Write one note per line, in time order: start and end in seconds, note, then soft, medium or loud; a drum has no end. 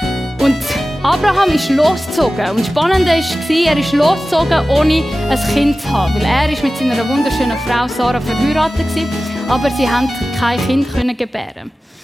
0.00 0.60 B1 loud
0.00 0.24 B2 medium
0.00 0.24 C#3 medium
0.00 0.23 F#3 medium
0.00 0.24 F#3 medium
0.00 0.23 B3 medium
0.00 0.24 B3 medium
0.00 0.23 C#4 medium
0.00 0.23 D#4 medium
0.00 0.24 D#4 medium
0.00 0.23 F#4 medium
0.00 0.25 B4 medium
0.00 0.26 F#5 medium
0.00 brush sweep soft
0.00 snare soft
0.39 0.50 B2 medium
0.39 0.51 C#3 medium
0.39 0.50 F#3 medium
0.39 0.51 B3 medium
0.39 0.51 D#4 medium
0.39 0.51 B4 medium
0.39 0.62 E5 medium
0.39 snare medium
0.39 hi-hat pedal medium
0.62 0.79 D5 loud
0.62 snare soft
0.74 1.33 F#1 medium
0.74 0.96 B2 medium
0.74 0.96 C#3 medium
0.74 0.96 F#3 medium
0.74 0.96 B3 medium
0.74 0.96 D#4 medium
0.74 0.97 B4 medium
0.74 0.99 D#5 medium
0.74 brush sweep medium
0.74 snare medium
1.00 1.16 F#4 medium
1.12 1.23 B2 medium
1.12 1.23 C#3 medium
1.12 1.23 F#3 medium
1.12 1.23 B3 medium
1.12 1.23 D#4 medium
1.12 1.24 B4 medium
1.12 1.38 B4 medium
1.12 snare medium
1.12 hi-hat pedal medium
1.35 1.52 D#5 medium
1.35 snare soft
1.46 2.06 E2 loud
1.46 1.68 E3 medium
1.46 1.69 F#3 medium
1.46 1.69 B3 medium
1.46 1.69 F#4 medium
1.46 1.69 G#4 medium
1.46 2.08 E5 medium
1.46 brush sweep soft
1.46 snare soft
1.83 1.95 E3 medium
1.83 1.95 F#3 medium
1.83 1.95 B3 medium
1.83 1.95 F#4 medium
1.83 1.96 G#4 medium
1.83 snare medium
1.83 hi-hat pedal medium
2.07 2.54 F#3 medium
2.07 2.54 G#3 medium
2.07 2.54 B3 medium
2.07 2.54 E4 medium
2.07 2.54 F#4 medium
2.07 snare soft
2.20 2.78 B1 medium
2.20 2.42 E3 medium
2.20 2.42 F#3 medium
2.20 2.42 B3 medium
2.20 2.42 F#4 medium
2.20 2.42 G#4 medium
2.20 brush sweep medium
2.20 snare medium
2.34 snare soft
2.45 snare soft
2.57 2.68 E3 medium
2.57 2.69 F#3 medium
2.57 2.69 B3 medium
2.57 2.69 F#4 medium
2.57 2.69 G#4 medium
2.57 snare medium
2.57 hi-hat pedal medium
2.69 high tom medium
2.81 high tom loud
2.93 3.52 E2 loud
2.93 3.15 E3 medium
2.93 3.15 F#3 medium
2.93 3.15 B3 medium
2.93 3.32 B3 medium
2.93 3.15 E4 medium
2.93 3.15 B4 medium
2.93 3.33 F#5 medium
2.93 brush sweep soft
2.93 kick medium
2.93 snare soft
2.93 crash medium
3.29 3.41 E3 medium
3.29 3.41 F#3 medium
3.29 3.41 B3 medium
3.29 3.69 B3 medium
3.29 3.41 E4 medium
3.29 3.41 B4 medium
3.29 3.69 E5 medium
3.29 snare medium
3.29 hi-hat pedal medium
3.53 snare soft
3.65 4.24 B1 medium
3.65 3.87 E3 medium
3.65 4.40 E3 medium
3.65 3.87 F#3 medium
3.65 3.87 B3 medium
3.65 3.87 E4 medium
3.65 3.87 B4 medium
3.65 4.39 C#5 medium
3.65 brush sweep soft
3.65 snare soft
4.02 4.23 E3 medium
4.02 4.14 E3 medium
4.02 4.14 F#3 medium
4.02 4.23 F#3 medium
4.02 4.23 B3 medium
4.02 4.14 B3 medium
4.02 4.23 E4 medium
4.02 4.14 E4 medium
4.02 4.23 F#4 medium
4.02 4.14 B4 medium
4.02 snare medium
4.02 hi-hat pedal medium
4.26 snare soft
4.38 4.97 C#2 medium
4.38 4.60 C#3 medium
4.38 4.77 F3 medium
4.38 4.59 G#3 medium
4.38 4.60 G#3 medium
4.38 4.59 B3 medium
4.38 4.60 B3 medium
4.38 4.59 C#4 medium
4.38 4.60 F4 medium
4.38 4.61 F4 medium
4.38 4.59 G#4 medium
4.38 4.61 G#4 medium
4.38 4.78 B4 medium
4.38 brush sweep medium
4.38 snare soft
4.75 4.87 C#3 medium
4.75 5.12 F3 medium
4.75 4.87 G#3 medium
4.75 4.87 B3 medium
4.75 4.87 F4 medium
4.75 4.87 G#4 medium
4.75 5.14 C#5 medium
4.75 snare medium
4.75 hi-hat pedal medium
4.98 5.10 G#3 medium
4.98 5.10 B3 medium
4.98 5.10 C#4 medium
4.98 5.10 F4 medium
4.98 5.11 G#4 medium
4.98 snare soft
5.11 5.69 G#1 medium
5.11 5.33 C#3 medium
5.11 5.70 G#3 medium
5.11 5.33 G#3 medium
5.11 5.33 B3 medium
5.11 5.33 F4 medium
5.11 5.33 G#4 medium
5.11 5.71 F5 loud
5.11 brush sweep soft
5.11 snare soft
5.47 5.59 C#3 medium
5.47 5.59 G#3 medium
5.47 5.59 B3 medium
5.47 5.60 F4 medium
5.47 5.59 G#4 medium
5.47 snare medium
5.47 hi-hat pedal medium
5.71 snare soft
5.84 6.42 C#2 medium
5.84 6.05 C#3 medium
5.84 6.06 F#3 medium
5.84 6.06 A#3 medium
5.84 6.08 C#4 medium
5.84 6.06 C#4 medium
5.84 6.06 F#4 medium
5.84 6.09 G#5 loud
5.84 brush sweep soft
5.84 snare soft
6.06 6.20 A#3 medium
6.06 6.22 F#5 loud
6.06 kick medium
6.19 6.32 C#3 medium
6.19 6.56 F#3 medium
6.19 6.32 F#3 medium
6.19 6.32 A#3 medium
6.19 6.32 C#4 medium
6.19 6.32 F#4 medium
6.19 6.58 D#5 medium
6.19 snare medium
6.19 hi-hat pedal medium
6.43 kick medium
6.56 7.15 F#2 medium
6.56 6.78 C#3 medium
6.56 6.79 F#3 medium
6.56 6.78 F#3 medium
6.56 6.78 A#3 medium
6.56 6.79 C#4 medium
6.56 6.79 F#4 medium
6.56 6.81 C#5 loud
6.56 brush sweep medium
6.56 snare soft
6.79 6.94 F#3 medium
6.79 6.94 D#5 medium
6.92 7.05 C#3 medium
6.92 7.05 F#3 medium
6.92 7.17 A#3 medium
6.92 7.05 A#3 medium
6.92 7.05 C#4 medium
6.92 7.05 F#4 medium
6.92 7.17 F#5 loud
6.92 snare medium
6.92 hi-hat pedal medium
7.15 7.28 A3 medium
7.15 7.28 B3 medium
7.15 7.52 D#4 medium
7.15 7.28 D#4 medium
7.15 7.28 F#4 medium
7.15 7.28 A4 medium
7.15 7.52 A5 loud
7.15 snare soft
7.30 7.88 B1 loud
7.30 7.51 B2 medium
7.30 7.52 F#3 medium
7.30 7.52 A3 medium
7.30 7.52 D#4 medium
7.30 7.52 F#4 medium
7.30 brush sweep soft
7.30 snare soft
7.52 7.66 D5 loud
7.66 7.77 B2 medium
7.66 7.78 F#3 medium
7.66 7.78 A3 medium
7.66 7.78 D#4 medium
7.66 7.78 F#4 medium
7.66 7.88 B4 medium
7.66 snare medium
7.66 hi-hat pedal medium
7.88 8.01 A3 medium
7.88 8.01 B3 medium
7.88 8.01 D#4 medium
7.88 8.01 F#4 medium
7.88 8.01 A4 medium
7.88 8.02 B4 medium
7.88 snare soft
8.01 8.61 F#1 medium
8.01 8.23 B2 medium
8.01 8.23 F#3 medium
8.01 8.24 A3 medium
8.01 8.24 D#4 medium
8.01 8.24 F#4 medium
8.01 brush sweep soft
8.01 snare soft
8.25 8.37 A3 medium
8.25 8.64 A3 medium
8.25 8.37 B3 medium
8.25 8.37 D#4 medium
8.25 8.37 F#4 medium
8.25 8.37 A4 medium
8.25 8.65 F#5 medium
8.37 8.49 B2 medium
8.37 8.50 F#3 medium
8.37 8.50 A3 medium
8.37 8.50 D#4 medium
8.37 8.50 F#4 medium
8.37 snare medium
8.37 hi-hat pedal medium
8.62 9.50 G#3 medium
8.62 9.51 E5 medium
8.62 snare soft
8.73 9.34 E2 loud
8.73 8.96 E3 medium
8.73 8.96 B3 medium
8.73 8.96 D#4 medium
8.73 8.96 G#4 medium
8.73 brush sweep soft
8.73 snare soft
8.98 snare medium
9.11 9.23 E3 medium
9.11 9.23 B3 medium
9.11 9.23 D#4 medium
9.11 9.23 G#4 medium
9.11 snare medium
9.11 hi-hat pedal medium
9.35 9.47 G#3 medium
9.35 9.47 B3 medium
9.35 9.47 D#4 medium
9.35 9.47 E4 medium
9.35 9.47 G#4 medium
9.35 snare soft
9.47 10.07 B1 medium
9.47 9.69 E3 medium
9.47 9.70 B3 medium
9.47 9.69 B3 medium
9.47 9.70 D#4 medium
9.47 9.70 G#4 medium
9.47 9.72 G#5 loud
9.47 brush sweep medium
9.47 snare soft
9.70 10.10 B3 medium
9.70 10.10 G#5 loud
9.84 9.96 E3 medium
9.84 9.96 B3 medium
9.84 9.96 D#4 medium
9.84 9.96 G#4 medium
9.84 snare medium
9.84 hi-hat pedal medium
10.08 10.58 A#3 medium
10.08 10.58 F#5 medium
10.08 snare soft
10.20 10.79 F#2 loud
10.20 10.42 C#3 medium
10.20 10.42 F#3 medium
10.20 10.42 A#3 medium
10.20 10.42 C#4 medium
10.20 10.43 F#4 medium
10.20 brush sweep medium
10.20 snare soft
10.57 10.69 C#3 medium
10.57 10.69 F#3 medium
10.57 10.78 F#3 medium
10.57 10.78 A#3 medium
10.57 10.69 A#3 medium
10.57 10.78 C#4 medium
10.57 10.69 C#4 medium
10.57 10.69 F#4 medium
10.57 10.78 F#4 medium
10.57 10.93 G#4 medium
10.57 10.79 A#4 medium
10.57 snare medium
10.57 hi-hat pedal medium
10.81 snare soft
10.93 11.02 D#2 medium
10.93 11.02 C#3 medium
10.93 11.02 F#3 medium
10.93 11.02 A#3 medium
10.93 11.02 C#4 medium
10.93 11.02 F#4 medium
10.93 11.02 C#5 medium
10.93 brush sweep medium
10.93 snare soft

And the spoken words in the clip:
Und Abraham ist losgezogen. Und spannend war, er ist losgezogen, ohne ein Kind zu haben. Weil er ist mit seiner wunderschönen Frau Sarah verheiratet war, aber sie haben kein Kind können gebären.